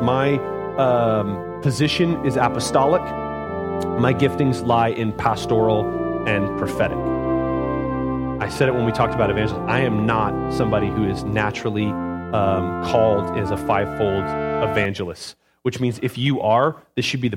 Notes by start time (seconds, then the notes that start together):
Already playing: F2 F3 A3 A4 C5
0.16 A1 G3
0.72 F3
1.81 D2 F3 A4 D5
2.09 C4
2.63 A#3
2.91 A3
3.46 F2 G3
4.00 F3
5.10 A#1 G3 D5
5.37 F4
5.92 E4
6.19 D4 G4
6.62 C4
6.74 C2 D4 C5
6.90 F4
7.02 E4
7.56 D4
7.84 C4
8.38 D2 D3 F4 A4
8.66 A3
8.94 C2
9.22 G3
9.50 A#1 D3 F3 G4
10.07 C2 C3 E3 G4
10.64 D3
11.21 C3
11.49 A#2
11.76 F2 C4 A4 F5
12.32 F4 A4 F5
12.88 E4
13.43 D2 D4 A4 F5
13.70 A3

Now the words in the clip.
My um, position is apostolic. My giftings lie in pastoral and prophetic. I said it when we talked about evangelism. I am not somebody who is naturally um, called as a fivefold evangelist, which means if you are, this should be the